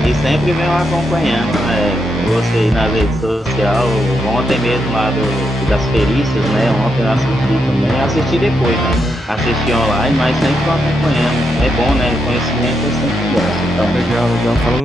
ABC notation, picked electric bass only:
X:1
M:4/4
L:1/8
Q:"Swing" 1/4=81
K:Dm
V:1 name="Picked electric bass" clef=bass
D,,, _E,,,2 ^G,,, F,,,2 B,,, E,,, | z C,,2 C,, C,,2 C,, C,,- | C,, C,,2 C,,2 C,,2 F,, | z D,,,2 _E,,, D,,,2 E,,, D,,,- |
D,,, _E,,,2 ^G,,, F,,,2 B,,, E,,, |]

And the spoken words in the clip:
e sempre venho acompanhando né, você aí nas redes sociais. Ontem mesmo lá do, das perícias, né? Ontem eu assisti também. Assisti depois, né? Não assisti online, mas sempre estou acompanhando. É bom, né? O conhecimento é sempre bom. Você tá... Legal, legal. Falando